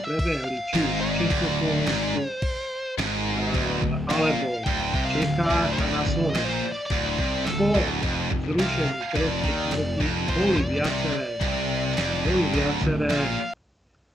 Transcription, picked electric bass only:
0, 0, Header, 1, 2, 480
1, 0, Start_track
1, 0, Tempo, 561272
1, 1116, Time_signature, 4, 2, 24, 8
1, 11576, End_track
2, 0, Start_track
2, 0, Title_t, "Picked electric bass"
2, 0, Program_c, 0, 34
2, 633, Note_on_c, 0, 32, 98
2, 1079, Note_off_c, 0, 32, 0
2, 1114, Note_on_c, 0, 26, 90
2, 1559, Note_off_c, 0, 26, 0
2, 1595, Note_on_c, 0, 32, 90
2, 1816, Note_off_c, 0, 32, 0
2, 2551, Note_on_c, 0, 32, 92
2, 2995, Note_off_c, 0, 32, 0
2, 3027, Note_on_c, 0, 26, 86
2, 3250, Note_off_c, 0, 26, 0
2, 3266, Note_on_c, 0, 26, 71
2, 3490, Note_off_c, 0, 26, 0
2, 3499, Note_on_c, 0, 34, 91
2, 3725, Note_off_c, 0, 34, 0
2, 3987, Note_on_c, 0, 26, 90
2, 4210, Note_off_c, 0, 26, 0
2, 4222, Note_on_c, 0, 36, 92
2, 4447, Note_off_c, 0, 36, 0
2, 4462, Note_on_c, 0, 26, 76
2, 4687, Note_off_c, 0, 26, 0
2, 4707, Note_on_c, 0, 26, 85
2, 4930, Note_off_c, 0, 26, 0
2, 4945, Note_on_c, 0, 26, 89
2, 5169, Note_off_c, 0, 26, 0
2, 5185, Note_on_c, 0, 26, 78
2, 5409, Note_off_c, 0, 26, 0
2, 5423, Note_on_c, 0, 34, 99
2, 5649, Note_off_c, 0, 34, 0
2, 5904, Note_on_c, 0, 26, 90
2, 6129, Note_off_c, 0, 26, 0
2, 6147, Note_on_c, 0, 36, 88
2, 6371, Note_off_c, 0, 36, 0
2, 6382, Note_on_c, 0, 26, 74
2, 6609, Note_off_c, 0, 26, 0
2, 6626, Note_on_c, 0, 26, 87
2, 6851, Note_off_c, 0, 26, 0
2, 6867, Note_on_c, 0, 29, 97
2, 7092, Note_off_c, 0, 29, 0
2, 7110, Note_on_c, 0, 29, 84
2, 7334, Note_off_c, 0, 29, 0
2, 7343, Note_on_c, 0, 36, 96
2, 7570, Note_off_c, 0, 36, 0
2, 7831, Note_on_c, 0, 29, 90
2, 8055, Note_off_c, 0, 29, 0
2, 8072, Note_on_c, 0, 39, 88
2, 8296, Note_off_c, 0, 39, 0
2, 8306, Note_on_c, 0, 29, 72
2, 8533, Note_off_c, 0, 29, 0
2, 8551, Note_on_c, 0, 29, 86
2, 8775, Note_off_c, 0, 29, 0
2, 8794, Note_on_c, 0, 29, 90
2, 9017, Note_off_c, 0, 29, 0
2, 9035, Note_on_c, 0, 29, 79
2, 9258, Note_off_c, 0, 29, 0
2, 9277, Note_on_c, 0, 36, 88
2, 9499, Note_off_c, 0, 36, 0
2, 9757, Note_on_c, 0, 36, 89
2, 10203, Note_off_c, 0, 36, 0
2, 10242, Note_on_c, 0, 29, 87
2, 10463, Note_off_c, 0, 29, 0
2, 10479, Note_on_c, 0, 31, 81
2, 10701, Note_off_c, 0, 31, 0
2, 10722, Note_on_c, 0, 26, 85
2, 10943, Note_off_c, 0, 26, 0
2, 10963, Note_on_c, 0, 26, 73
2, 11183, Note_off_c, 0, 26, 0
2, 11200, Note_on_c, 0, 34, 87
2, 11422, Note_off_c, 0, 34, 0
2, 11576, End_track
0, 0, End_of_file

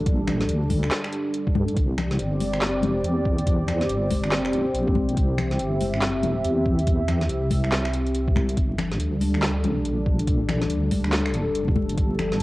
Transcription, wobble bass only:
0, 0, Header, 1, 2, 480
1, 0, Start_track
1, 0, Tempo, 425532
1, 70, Time_signature, 4, 2, 24, 8
1, 14012, End_track
2, 0, Start_track
2, 0, Title_t, "Wobble bass"
2, 0, Program_c, 0, 39
2, 0, Note_on_c, 0, 34, 103
2, 535, Note_off_c, 0, 34, 0
2, 551, Note_on_c, 0, 38, 96
2, 1015, Note_off_c, 0, 38, 0
2, 1750, Note_on_c, 0, 43, 101
2, 1975, Note_off_c, 0, 43, 0
2, 1991, Note_on_c, 0, 36, 93
2, 2455, Note_off_c, 0, 36, 0
2, 2470, Note_on_c, 0, 31, 96
2, 3136, Note_off_c, 0, 31, 0
2, 3136, Note_on_c, 0, 30, 96
2, 3415, Note_off_c, 0, 30, 0
2, 3429, Note_on_c, 0, 40, 98
2, 4374, Note_off_c, 0, 40, 0
2, 4389, Note_on_c, 0, 31, 94
2, 5334, Note_off_c, 0, 31, 0
2, 5350, Note_on_c, 0, 34, 103
2, 5815, Note_off_c, 0, 34, 0
2, 5831, Note_on_c, 0, 36, 93
2, 6295, Note_off_c, 0, 36, 0
2, 6312, Note_on_c, 0, 31, 99
2, 7256, Note_off_c, 0, 31, 0
2, 7270, Note_on_c, 0, 40, 100
2, 8215, Note_off_c, 0, 40, 0
2, 8230, Note_on_c, 0, 36, 95
2, 9655, Note_off_c, 0, 36, 0
2, 9669, Note_on_c, 0, 31, 91
2, 10134, Note_off_c, 0, 31, 0
2, 10147, Note_on_c, 0, 38, 97
2, 10813, Note_off_c, 0, 38, 0
2, 10813, Note_on_c, 0, 37, 97
2, 11094, Note_off_c, 0, 37, 0
2, 11109, Note_on_c, 0, 34, 98
2, 12054, Note_off_c, 0, 34, 0
2, 12068, Note_on_c, 0, 38, 97
2, 13014, Note_off_c, 0, 38, 0
2, 13029, Note_on_c, 0, 29, 101
2, 13494, Note_off_c, 0, 29, 0
2, 13509, Note_on_c, 0, 31, 87
2, 13974, Note_off_c, 0, 31, 0
2, 14012, End_track
0, 0, End_of_file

